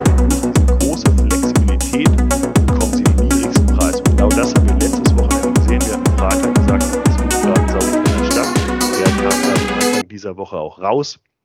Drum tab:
HH |xxoxxxoxxxoxxxox|xxoxxxoxxxoxxxox|xxoxxxoxxxoxxxox|xxoxxxoxxxo-xxox|
TB |----------------|----------------|----------------|----------------|
SD |----------------|----------------|----------------|----------------|
BD |o---o---o---o---|o---oo--o---o---|o---o---o---o---|o---oo--o---o---|

HH |xxoxxxoxxxoxxxox|
TB |x-xxx-xxx-xxx-xx|
SD |o---o---o---o---|
BD |o---o---o---o---|